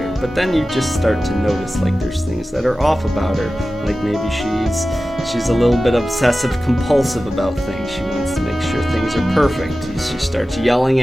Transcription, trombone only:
Already playing: F#3
0.16 F#3
0.44 A3
0.70 B3
0.96 F#3
2.81 G#3
3.87 B3
4.14 C#4
4.39 D#4
4.67 C#4
5.72 C#4
6.00 E4
6.26 G#4
6.54 F#3
7.56 F#3
8.37 B3

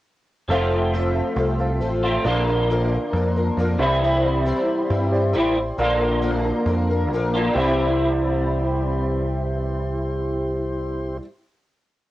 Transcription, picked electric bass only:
0.49 F1
1.36 C2
1.81 A1
2.25 A#1
3.13 F2
3.57 F2
3.79 C2
4.90 G2
5.34 A1
5.78 A#1
6.66 F2
7.12 A#1
7.56 C2

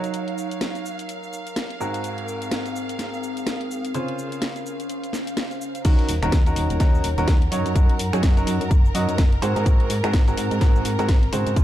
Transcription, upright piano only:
Already playing: F#3 D#4 F#4 A#4 C#5
1.80 G#2 C4 F#4 G#4 A#4
3.94 C#3 C#4 F4 G#4 C5
5.85 D#3 C#4 D#4 F#4 A#4
6.23 D#3 C#4 D#4 F#4 A#4
6.47 D#3 C#4 D#4 F#4 A#4
6.80 D#3 C#4 D#4 F#4 A#4
7.18 D#3 C#4 D#4 F#4 A#4
7.52 F#3 C#4 D#4 F#4 C#5
7.75 F#3 C#4 D#4 F#4 A#4
8.13 F#3 C#4 D#4 F#4 G#4
8.37 F#3 C#4 D#4 F#4 A#4
8.94 F#3 C#4 D#4 F#4 D#5
9.42 G#2 C4 F#4 G#4 C5
9.56 G#2 C4 F#4 G#4 A#4
9.66 G#2 C4 F#4 G#4 A#4
10.04 G#2 C4 F#4 G#4 A#4
10.28 G#2 C4 F#4 G#4 A#4
10.61 G#2 C4 F#4 G#4 A#4
10.99 G#2 C4 F#4 G#4 A#4
11.32 C#3 C4 F#4 G#4 C5
11.56 C#3 C#4 F4 G#4 C5

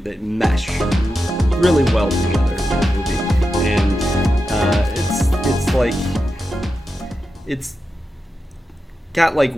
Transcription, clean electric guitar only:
0.44 F4 G#4 C5 D#5
0.68 muted clean electric guitar stroke
0.80 F4 G#4 C5 D#5
1.04 muted clean electric guitar stroke
1.28 muted clean electric guitar stroke
1.39 muted clean electric guitar stroke
1.51 F4 G#4 C5 D#5
1.86 F4 G#4 C5 D#5
2.34 F4 G#4 C5 D#5
2.58 muted clean electric guitar stroke
2.70 F4 G#4 C5 F5
2.94 muted clean electric guitar stroke
3.18 muted clean electric guitar stroke
3.29 muted clean electric guitar stroke
3.42 F4 G#4 C5 F5
3.77 F4 G#4 C5 D#5
4.00 F4 F#4 C#5 D#5
4.48 muted clean electric guitar stroke
4.61 F4 F#4 C#5 D#5
4.85 muted clean electric guitar stroke
5.09 muted clean electric guitar stroke
5.20 muted clean electric guitar stroke
5.32 F4 F#4 C#5 D#5
5.67 F4 F#4 C#5 D#5
6.15 F4 F#4 C#5 D#5
6.39 muted clean electric guitar stroke
6.52 F4 F#4 C#5 F5
6.76 muted clean electric guitar stroke
6.99 muted clean electric guitar stroke
7.10 muted clean electric guitar stroke
7.23 F4 F#4 C#5 F5
7.58 F4 F#4 C#5 F#5

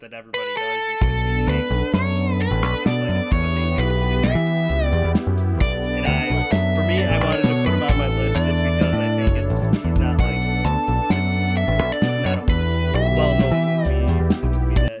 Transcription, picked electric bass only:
1.02 B1
1.47 D2
1.71 B1
1.93 F#2
2.51 A1
2.62 B1
2.86 B2
3.09 F#2
3.32 E2
3.78 B1
4.23 B1
4.35 E3
4.70 C#2
4.93 E2
5.04 E2
5.27 F#2
5.61 B1
6.07 D2
6.30 B1
6.52 F#2
7.10 A1
7.21 B1
7.44 B2
7.67 F#2
7.89 A1
8.36 E2
8.82 E2
8.93 A2
9.27 F#1
9.50 A1
9.62 A1
9.84 E2
10.19 B1
10.65 D2
10.88 B1
11.10 F#2
11.68 A1
11.79 B1
12.02 B2
12.25 F#2
12.48 E2
12.94 B1
13.40 B1
13.51 E3
13.86 C#2
14.09 E2
14.20 E2
14.43 B1
14.76 B1

